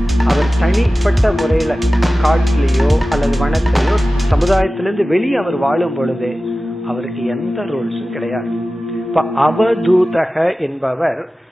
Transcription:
Already playing: A#3 F4
0.09 B1, closed hi-hat
0.20 cross-stick
0.31 snare, clap, closed hi-hat
0.42 cross-stick
0.52 closed hi-hat
0.74 closed hi-hat
0.85 kick
0.95 closed hi-hat
1.01 closed hi-hat
1.17 G#1, kick, closed hi-hat
1.39 cross-stick, closed hi-hat
1.50 kick
1.60 closed hi-hat
1.82 B1, closed hi-hat
1.93 cross-stick
2.03 snare, clap, closed hi-hat
2.25 closed hi-hat
2.47 closed hi-hat
2.68 closed hi-hat
2.74 closed hi-hat
2.80 cross-stick
2.90 G#1, kick, closed hi-hat
3.01 cross-stick
3.12 D#1, cross-stick, closed hi-hat
3.23 closed hi-hat
3.33 closed hi-hat
3.55 B1, kick, closed hi-hat
3.66 cross-stick
3.76 snare, clap, closed hi-hat
3.88 cross-stick
3.98 F#1, closed hi-hat
4.20 closed hi-hat
4.31 kick
4.41 closed hi-hat
4.47 closed hi-hat
4.52 closed hi-hat
4.63 A#3 F4

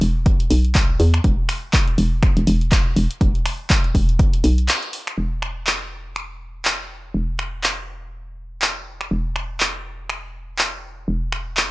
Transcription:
0.01 E1, open hi-hat
0.26 kick, closed hi-hat
0.40 closed hi-hat
0.51 B1, open hi-hat
0.65 closed hi-hat
0.75 kick, clap, closed hi-hat
1.00 E2, open hi-hat
1.14 finger snap, closed hi-hat
1.24 E1, kick, closed hi-hat
1.49 finger snap, open hi-hat
1.73 kick, clap, closed hi-hat
1.88 closed hi-hat
1.98 E1, open hi-hat
2.23 finger snap, kick, closed hi-hat
2.37 E1, closed hi-hat
2.47 E1, open hi-hat
2.61 closed hi-hat
2.72 kick, clap, closed hi-hat
2.96 E1, open hi-hat
3.11 closed hi-hat
3.21 E1, kick, closed hi-hat
3.35 closed hi-hat
3.46 finger snap, open hi-hat
3.70 kick, clap, closed hi-hat
3.84 closed hi-hat
3.95 E1, kick, open hi-hat
4.09 closed hi-hat
4.19 kick, closed hi-hat
4.33 closed hi-hat
4.44 B1, open hi-hat
4.58 closed hi-hat
4.68 clap, closed hi-hat
4.83 closed hi-hat
4.93 open hi-hat
5.07 finger snap, closed hi-hat
5.18 E1
5.42 finger snap
5.67 clap
6.16 finger snap
6.65 clap
7.14 E1
7.39 finger snap
7.64 clap
8.62 clap
9.01 finger snap
9.11 E1
9.36 finger snap
9.60 clap
10.10 finger snap
10.59 clap
11.08 E1
11.32 finger snap
11.57 clap

